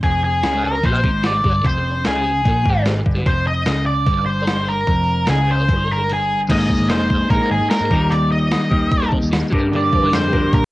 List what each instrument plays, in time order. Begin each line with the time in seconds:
0.03 picked electric bass F1, clean electric guitar F2, lead electric guitar G#4, kick, open hi-hat
0.24 lead electric guitar G#4
0.43 picked electric bass C#2, clean electric guitar C#3, snare, open hi-hat
0.53 snare
0.64 lead electric guitar A#4
0.83 picked electric bass A#1, clean electric guitar A#2, lead electric guitar C5, kick, open hi-hat
1.03 picked electric bass G#1, clean electric guitar G#2, kick
1.23 lead electric guitar D5, snare, open hi-hat
1.44 picked electric bass G1, clean electric guitar G2, kick
1.64 picked electric bass F1, clean electric guitar F2, lead electric guitar C5, kick, open hi-hat
2.04 picked electric bass C#2, clean electric guitar C#3, lead electric guitar G#4, snare, open hi-hat
2.16 snare
2.45 picked electric bass A#1, clean electric guitar A#2, kick, open hi-hat
2.65 picked electric bass G#1, clean electric guitar G#2, kick
2.85 snare, open hi-hat
3.05 picked electric bass G1, clean electric guitar G2, kick
3.16 snare
3.26 picked electric bass F1, clean electric guitar F2, lead electric guitar C5, kick, open hi-hat
3.47 lead electric guitar D#5
3.66 picked electric bass C#2, clean electric guitar C#3, snare, open hi-hat
3.86 lead electric guitar D5
4.07 picked electric bass G1, clean electric guitar G2, kick, open hi-hat
4.26 lead electric guitar C5
4.47 snare, open hi-hat
4.68 lead electric guitar A#4
4.87 picked electric bass F1, clean electric guitar F2, kick, open hi-hat
5.27 picked electric bass C#2, clean electric guitar C#3, lead electric guitar G#4, snare, open hi-hat
5.38 snare
5.51 lead electric guitar C5
5.69 picked electric bass G1, clean electric guitar G2, kick, open hi-hat
5.91 lead electric guitar A#4
6.09 lead electric guitar G#4, open hi-hat
6.48 picked electric bass G#1, clean electric guitar G#3 A#3 D#4 G#4, lead electric guitar D#5, kick, open hi-hat, crash
6.69 picked electric bass F1, kick
6.80 picked electric bass G#1
6.90 picked electric bass F1, lead electric guitar C5, snare, open hi-hat
7.10 kick
7.30 picked electric bass A#1, clean electric guitar G#3 A#3 D#4 G#4, lead electric guitar A#4, kick, open hi-hat
7.40 snare
7.51 picked electric bass G#1, lead electric guitar G#4
7.60 picked electric bass G#2
7.70 lead electric guitar A#4, snare, open hi-hat
7.81 picked electric bass G#2
7.90 picked electric bass D#2, clean electric guitar D#3 G3 A#3 D#4 G4, kick
8.10 lead electric guitar D5, open hi-hat
8.32 lead electric guitar D#5
8.51 snare, open hi-hat
8.70 picked electric bass D#2, clean electric guitar D#3 G3 A#3 D#4 G4, kick
8.92 kick, open hi-hat
9.03 snare
9.12 kick
9.23 picked electric bass D#2
9.33 picked electric bass D#2, snare, open hi-hat
9.52 picked electric bass G2, clean electric guitar G3 D4 G4 A#4, kick
9.72 clean electric guitar G2 D3 G3 A#3 D4, open hi-hat
9.76 lead electric guitar D5
9.93 picked electric bass F2, kick
10.04 picked electric bass G2
10.13 picked electric bass F2, lead electric guitar C5, snare, open hi-hat
10.33 clean electric guitar G3 D4 G4 A#4, kick
10.53 picked electric bass A#2, lead electric guitar A#4, kick, open hi-hat